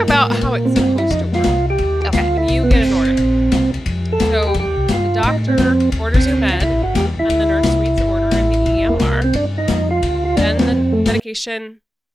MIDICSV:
0, 0, Header, 1, 4, 480
1, 0, Start_track
1, 0, Tempo, 342857
1, 1555, Time_signature, 4, 2, 24, 8
1, 15677, End_track
2, 0, Start_track
2, 0, Title_t, "Tonewheel organ"
2, 0, Program_c, 0, 16
2, 0, Note_on_c, 0, 58, 88
2, 915, Note_on_c, 0, 60, 111
2, 938, Note_off_c, 0, 58, 0
2, 1358, Note_off_c, 0, 60, 0
2, 1377, Note_on_c, 0, 64, 84
2, 1555, Note_off_c, 0, 64, 0
2, 1559, Note_on_c, 0, 63, 102
2, 1698, Note_off_c, 0, 63, 0
2, 1884, Note_on_c, 0, 65, 110
2, 2323, Note_off_c, 0, 65, 0
2, 2381, Note_on_c, 0, 67, 110
2, 2808, Note_off_c, 0, 67, 0
2, 2825, Note_on_c, 0, 67, 94
2, 2901, Note_off_c, 0, 67, 0
2, 3004, Note_on_c, 0, 65, 92
2, 3321, Note_off_c, 0, 65, 0
2, 3326, Note_on_c, 0, 64, 100
2, 3679, Note_off_c, 0, 64, 0
2, 3688, Note_on_c, 0, 59, 54
2, 3801, Note_off_c, 0, 59, 0
2, 3829, Note_on_c, 0, 60, 100
2, 5192, Note_off_c, 0, 60, 0
2, 5775, Note_on_c, 0, 69, 117
2, 6234, Note_off_c, 0, 69, 0
2, 6260, Note_on_c, 0, 67, 85
2, 6395, Note_off_c, 0, 67, 0
2, 6434, Note_on_c, 0, 67, 97
2, 6887, Note_off_c, 0, 67, 0
2, 6900, Note_on_c, 0, 65, 98
2, 7316, Note_off_c, 0, 65, 0
2, 7384, Note_on_c, 0, 63, 99
2, 7509, Note_off_c, 0, 63, 0
2, 7676, Note_on_c, 0, 60, 95
2, 8255, Note_off_c, 0, 60, 0
2, 8627, Note_on_c, 0, 60, 95
2, 9101, Note_off_c, 0, 60, 0
2, 9126, Note_on_c, 0, 65, 89
2, 9188, Note_off_c, 0, 65, 0
2, 9276, Note_on_c, 0, 64, 103
2, 9547, Note_off_c, 0, 64, 0
2, 9566, Note_on_c, 0, 66, 102
2, 9729, Note_off_c, 0, 66, 0
2, 9746, Note_on_c, 0, 67, 90
2, 9880, Note_off_c, 0, 67, 0
2, 10071, Note_on_c, 0, 64, 96
2, 12450, Note_on_c, 0, 58, 86
2, 12522, Note_off_c, 0, 64, 0
2, 12887, Note_off_c, 0, 58, 0
2, 12936, Note_on_c, 0, 60, 83
2, 13095, Note_off_c, 0, 60, 0
2, 13096, Note_on_c, 0, 62, 98
2, 13233, Note_off_c, 0, 62, 0
2, 13409, Note_on_c, 0, 63, 97
2, 13847, Note_off_c, 0, 63, 0
2, 13868, Note_on_c, 0, 65, 88
2, 14336, Note_off_c, 0, 65, 0
2, 14352, Note_on_c, 0, 65, 89
2, 14508, Note_off_c, 0, 65, 0
2, 14512, Note_on_c, 0, 62, 82
2, 14804, Note_on_c, 0, 60, 79
2, 14806, Note_off_c, 0, 62, 0
2, 15295, Note_on_c, 0, 57, 94
2, 15313, Note_off_c, 0, 60, 0
2, 15677, Note_off_c, 0, 57, 0
2, 15677, End_track
3, 0, Start_track
3, 0, Title_t, "Tonewheel organ"
3, 0, Program_c, 1, 16
3, 113, Note_on_c, 1, 45, 77
3, 580, Note_off_c, 1, 45, 0
3, 590, Note_on_c, 1, 46, 70
3, 1058, Note_off_c, 1, 46, 0
3, 1064, Note_on_c, 1, 43, 85
3, 1535, Note_off_c, 1, 43, 0
3, 1548, Note_on_c, 1, 41, 83
3, 2017, Note_off_c, 1, 41, 0
3, 2020, Note_on_c, 1, 36, 91
3, 2493, Note_off_c, 1, 36, 0
3, 2509, Note_on_c, 1, 39, 69
3, 2977, Note_off_c, 1, 39, 0
3, 2992, Note_on_c, 1, 38, 87
3, 3459, Note_off_c, 1, 38, 0
3, 3474, Note_on_c, 1, 36, 88
3, 3940, Note_off_c, 1, 36, 0
3, 3948, Note_on_c, 1, 31, 71
3, 4417, Note_off_c, 1, 31, 0
3, 4437, Note_on_c, 1, 34, 72
3, 4901, Note_off_c, 1, 34, 0
3, 4927, Note_on_c, 1, 36, 97
3, 5199, Note_off_c, 1, 36, 0
3, 5215, Note_on_c, 1, 36, 33
3, 5302, Note_off_c, 1, 36, 0
3, 5400, Note_on_c, 1, 41, 80
3, 5863, Note_off_c, 1, 41, 0
3, 5884, Note_on_c, 1, 39, 81
3, 6345, Note_off_c, 1, 39, 0
3, 6361, Note_on_c, 1, 41, 75
3, 6513, Note_off_c, 1, 41, 0
3, 6515, Note_on_c, 1, 39, 54
3, 6667, Note_on_c, 1, 36, 66
3, 6674, Note_off_c, 1, 39, 0
3, 6819, Note_off_c, 1, 36, 0
3, 6839, Note_on_c, 1, 43, 94
3, 7302, Note_off_c, 1, 43, 0
3, 7322, Note_on_c, 1, 45, 89
3, 7783, Note_off_c, 1, 45, 0
3, 7802, Note_on_c, 1, 41, 94
3, 8264, Note_off_c, 1, 41, 0
3, 8289, Note_on_c, 1, 39, 71
3, 8747, Note_off_c, 1, 39, 0
3, 8761, Note_on_c, 1, 38, 92
3, 9223, Note_off_c, 1, 38, 0
3, 9248, Note_on_c, 1, 36, 92
3, 9396, Note_off_c, 1, 36, 0
3, 9401, Note_on_c, 1, 34, 48
3, 9558, Note_off_c, 1, 34, 0
3, 9564, Note_on_c, 1, 31, 71
3, 9708, Note_off_c, 1, 31, 0
3, 9723, Note_on_c, 1, 40, 85
3, 10009, Note_off_c, 1, 40, 0
3, 10038, Note_on_c, 1, 40, 39
3, 10119, Note_off_c, 1, 40, 0
3, 10211, Note_on_c, 1, 38, 68
3, 10669, Note_off_c, 1, 38, 0
3, 10690, Note_on_c, 1, 36, 88
3, 11149, Note_off_c, 1, 36, 0
3, 11167, Note_on_c, 1, 31, 80
3, 11627, Note_off_c, 1, 31, 0
3, 11641, Note_on_c, 1, 33, 78
3, 12104, Note_off_c, 1, 33, 0
3, 12121, Note_on_c, 1, 34, 69
3, 12268, Note_on_c, 1, 31, 55
3, 12274, Note_off_c, 1, 34, 0
3, 12427, Note_on_c, 1, 28, 68
3, 12432, Note_off_c, 1, 31, 0
3, 12580, Note_off_c, 1, 28, 0
3, 12599, Note_on_c, 1, 36, 92
3, 13064, Note_off_c, 1, 36, 0
3, 13072, Note_on_c, 1, 43, 87
3, 13540, Note_off_c, 1, 43, 0
3, 13547, Note_on_c, 1, 41, 82
3, 14018, Note_off_c, 1, 41, 0
3, 14034, Note_on_c, 1, 38, 65
3, 14502, Note_off_c, 1, 38, 0
3, 14517, Note_on_c, 1, 40, 91
3, 14984, Note_off_c, 1, 40, 0
3, 14996, Note_on_c, 1, 41, 85
3, 15463, Note_off_c, 1, 41, 0
3, 15479, Note_on_c, 1, 43, 88
3, 15677, Note_off_c, 1, 43, 0
3, 15677, End_track
4, 0, Start_track
4, 0, Title_t, "Drums"
4, 107, Note_on_c, 9, 44, 59
4, 107, Note_on_c, 9, 51, 67
4, 114, Note_on_c, 9, 38, 64
4, 118, Note_on_c, 9, 36, 19
4, 247, Note_off_c, 9, 44, 0
4, 247, Note_off_c, 9, 51, 0
4, 254, Note_off_c, 9, 38, 0
4, 258, Note_off_c, 9, 36, 0
4, 424, Note_on_c, 9, 38, 54
4, 564, Note_off_c, 9, 38, 0
4, 577, Note_on_c, 9, 51, 58
4, 595, Note_on_c, 9, 36, 22
4, 717, Note_off_c, 9, 51, 0
4, 735, Note_off_c, 9, 36, 0
4, 1060, Note_on_c, 9, 44, 48
4, 1060, Note_on_c, 9, 51, 68
4, 1067, Note_on_c, 9, 38, 67
4, 1071, Note_on_c, 9, 36, 19
4, 1200, Note_off_c, 9, 44, 0
4, 1200, Note_off_c, 9, 51, 0
4, 1207, Note_off_c, 9, 38, 0
4, 1211, Note_off_c, 9, 36, 0
4, 1371, Note_on_c, 9, 51, 46
4, 1511, Note_off_c, 9, 51, 0
4, 1546, Note_on_c, 9, 51, 63
4, 1550, Note_on_c, 9, 36, 21
4, 1686, Note_off_c, 9, 51, 0
4, 1690, Note_off_c, 9, 36, 0
4, 1856, Note_on_c, 9, 38, 39
4, 1996, Note_off_c, 9, 38, 0
4, 2011, Note_on_c, 9, 44, 58
4, 2011, Note_on_c, 9, 51, 69
4, 2018, Note_on_c, 9, 38, 72
4, 2026, Note_on_c, 9, 36, 19
4, 2151, Note_off_c, 9, 44, 0
4, 2151, Note_off_c, 9, 51, 0
4, 2158, Note_off_c, 9, 38, 0
4, 2166, Note_off_c, 9, 36, 0
4, 2497, Note_on_c, 9, 51, 49
4, 2508, Note_on_c, 9, 36, 22
4, 2637, Note_off_c, 9, 51, 0
4, 2648, Note_off_c, 9, 36, 0
4, 2976, Note_on_c, 9, 44, 53
4, 2976, Note_on_c, 9, 51, 68
4, 2983, Note_on_c, 9, 38, 66
4, 2993, Note_on_c, 9, 36, 21
4, 3116, Note_off_c, 9, 44, 0
4, 3116, Note_off_c, 9, 51, 0
4, 3123, Note_off_c, 9, 38, 0
4, 3133, Note_off_c, 9, 36, 0
4, 3475, Note_on_c, 9, 51, 63
4, 3478, Note_on_c, 9, 36, 19
4, 3615, Note_off_c, 9, 51, 0
4, 3618, Note_off_c, 9, 36, 0
4, 3789, Note_on_c, 9, 49, 80
4, 3793, Note_on_c, 9, 36, 87
4, 3929, Note_off_c, 9, 49, 0
4, 3933, Note_off_c, 9, 36, 0
4, 3952, Note_on_c, 9, 44, 59
4, 4092, Note_off_c, 9, 44, 0
4, 4270, Note_on_c, 9, 51, 47
4, 4410, Note_off_c, 9, 51, 0
4, 4439, Note_on_c, 9, 51, 63
4, 4447, Note_on_c, 9, 36, 20
4, 4579, Note_off_c, 9, 51, 0
4, 4587, Note_off_c, 9, 36, 0
4, 4923, Note_on_c, 9, 44, 59
4, 4923, Note_on_c, 9, 51, 77
4, 4928, Note_on_c, 9, 36, 26
4, 4930, Note_on_c, 9, 38, 73
4, 5063, Note_off_c, 9, 44, 0
4, 5063, Note_off_c, 9, 51, 0
4, 5068, Note_off_c, 9, 36, 0
4, 5070, Note_off_c, 9, 38, 0
4, 5234, Note_on_c, 9, 51, 48
4, 5374, Note_off_c, 9, 51, 0
4, 5401, Note_on_c, 9, 51, 63
4, 5408, Note_on_c, 9, 36, 23
4, 5541, Note_off_c, 9, 51, 0
4, 5548, Note_off_c, 9, 36, 0
4, 5877, Note_on_c, 9, 44, 56
4, 5877, Note_on_c, 9, 51, 68
4, 5884, Note_on_c, 9, 36, 24
4, 5884, Note_on_c, 9, 38, 70
4, 6017, Note_off_c, 9, 44, 0
4, 6017, Note_off_c, 9, 51, 0
4, 6024, Note_off_c, 9, 36, 0
4, 6024, Note_off_c, 9, 38, 0
4, 6194, Note_on_c, 9, 51, 46
4, 6334, Note_off_c, 9, 51, 0
4, 6361, Note_on_c, 9, 51, 61
4, 6366, Note_on_c, 9, 36, 26
4, 6501, Note_off_c, 9, 51, 0
4, 6506, Note_off_c, 9, 36, 0
4, 6837, Note_on_c, 9, 44, 54
4, 6837, Note_on_c, 9, 51, 62
4, 6844, Note_on_c, 9, 38, 62
4, 6845, Note_on_c, 9, 36, 20
4, 6977, Note_off_c, 9, 44, 0
4, 6977, Note_off_c, 9, 51, 0
4, 6984, Note_off_c, 9, 38, 0
4, 6985, Note_off_c, 9, 36, 0
4, 7320, Note_on_c, 9, 51, 68
4, 7325, Note_on_c, 9, 36, 23
4, 7460, Note_off_c, 9, 51, 0
4, 7465, Note_off_c, 9, 36, 0
4, 7807, Note_on_c, 9, 44, 48
4, 7807, Note_on_c, 9, 51, 64
4, 7808, Note_on_c, 9, 36, 25
4, 7814, Note_on_c, 9, 38, 67
4, 7947, Note_off_c, 9, 44, 0
4, 7947, Note_off_c, 9, 51, 0
4, 7948, Note_off_c, 9, 36, 0
4, 7954, Note_off_c, 9, 38, 0
4, 8122, Note_on_c, 9, 51, 45
4, 8262, Note_off_c, 9, 51, 0
4, 8288, Note_on_c, 9, 51, 59
4, 8290, Note_on_c, 9, 36, 24
4, 8428, Note_off_c, 9, 51, 0
4, 8430, Note_off_c, 9, 36, 0
4, 8596, Note_on_c, 9, 49, 67
4, 8600, Note_on_c, 9, 36, 78
4, 8736, Note_off_c, 9, 49, 0
4, 8740, Note_off_c, 9, 36, 0
4, 8768, Note_on_c, 9, 44, 59
4, 8908, Note_off_c, 9, 44, 0
4, 9077, Note_on_c, 9, 51, 46
4, 9217, Note_off_c, 9, 51, 0
4, 9242, Note_on_c, 9, 51, 66
4, 9249, Note_on_c, 9, 36, 27
4, 9382, Note_off_c, 9, 51, 0
4, 9389, Note_off_c, 9, 36, 0
4, 9731, Note_on_c, 9, 36, 25
4, 9732, Note_on_c, 9, 44, 62
4, 9732, Note_on_c, 9, 51, 73
4, 9739, Note_on_c, 9, 38, 64
4, 9871, Note_off_c, 9, 36, 0
4, 9872, Note_off_c, 9, 44, 0
4, 9872, Note_off_c, 9, 51, 0
4, 9879, Note_off_c, 9, 38, 0
4, 10213, Note_on_c, 9, 36, 17
4, 10216, Note_on_c, 9, 51, 69
4, 10353, Note_off_c, 9, 36, 0
4, 10356, Note_off_c, 9, 51, 0
4, 10686, Note_on_c, 9, 44, 57
4, 10686, Note_on_c, 9, 51, 73
4, 10690, Note_on_c, 9, 36, 23
4, 10693, Note_on_c, 9, 38, 74
4, 10826, Note_off_c, 9, 44, 0
4, 10826, Note_off_c, 9, 51, 0
4, 10830, Note_off_c, 9, 36, 0
4, 10833, Note_off_c, 9, 38, 0
4, 10996, Note_on_c, 9, 51, 42
4, 11136, Note_off_c, 9, 51, 0
4, 11165, Note_on_c, 9, 51, 57
4, 11168, Note_on_c, 9, 36, 29
4, 11305, Note_off_c, 9, 51, 0
4, 11308, Note_off_c, 9, 36, 0
4, 11637, Note_on_c, 9, 44, 51
4, 11637, Note_on_c, 9, 51, 70
4, 11643, Note_on_c, 9, 36, 18
4, 11644, Note_on_c, 9, 38, 64
4, 11777, Note_off_c, 9, 44, 0
4, 11777, Note_off_c, 9, 51, 0
4, 11783, Note_off_c, 9, 36, 0
4, 11784, Note_off_c, 9, 38, 0
4, 11948, Note_on_c, 9, 51, 50
4, 12088, Note_off_c, 9, 51, 0
4, 12121, Note_on_c, 9, 51, 51
4, 12123, Note_on_c, 9, 36, 22
4, 12261, Note_off_c, 9, 51, 0
4, 12263, Note_off_c, 9, 36, 0
4, 12594, Note_on_c, 9, 44, 50
4, 12594, Note_on_c, 9, 51, 65
4, 12598, Note_on_c, 9, 36, 20
4, 12601, Note_on_c, 9, 38, 68
4, 12734, Note_off_c, 9, 44, 0
4, 12734, Note_off_c, 9, 51, 0
4, 12738, Note_off_c, 9, 36, 0
4, 12741, Note_off_c, 9, 38, 0
4, 12902, Note_on_c, 9, 51, 42
4, 13042, Note_off_c, 9, 51, 0
4, 13068, Note_on_c, 9, 51, 68
4, 13075, Note_on_c, 9, 36, 21
4, 13208, Note_off_c, 9, 51, 0
4, 13215, Note_off_c, 9, 36, 0
4, 13549, Note_on_c, 9, 44, 60
4, 13549, Note_on_c, 9, 51, 68
4, 13556, Note_on_c, 9, 38, 65
4, 13557, Note_on_c, 9, 36, 20
4, 13689, Note_off_c, 9, 44, 0
4, 13689, Note_off_c, 9, 51, 0
4, 13696, Note_off_c, 9, 38, 0
4, 13697, Note_off_c, 9, 36, 0
4, 14036, Note_on_c, 9, 51, 66
4, 14039, Note_on_c, 9, 36, 19
4, 14176, Note_off_c, 9, 51, 0
4, 14179, Note_off_c, 9, 36, 0
4, 14516, Note_on_c, 9, 44, 47
4, 14516, Note_on_c, 9, 51, 73
4, 14520, Note_on_c, 9, 36, 21
4, 14523, Note_on_c, 9, 38, 79
4, 14656, Note_off_c, 9, 44, 0
4, 14656, Note_off_c, 9, 51, 0
4, 14660, Note_off_c, 9, 36, 0
4, 14663, Note_off_c, 9, 38, 0
4, 14825, Note_on_c, 9, 51, 66
4, 14832, Note_on_c, 9, 38, 86
4, 14965, Note_off_c, 9, 51, 0
4, 14972, Note_off_c, 9, 38, 0
4, 15479, Note_on_c, 9, 44, 56
4, 15479, Note_on_c, 9, 51, 72
4, 15482, Note_on_c, 9, 36, 23
4, 15486, Note_on_c, 9, 38, 60
4, 15619, Note_off_c, 9, 44, 0
4, 15619, Note_off_c, 9, 51, 0
4, 15622, Note_off_c, 9, 36, 0
4, 15626, Note_off_c, 9, 38, 0
4, 15677, End_track
0, 0, End_of_file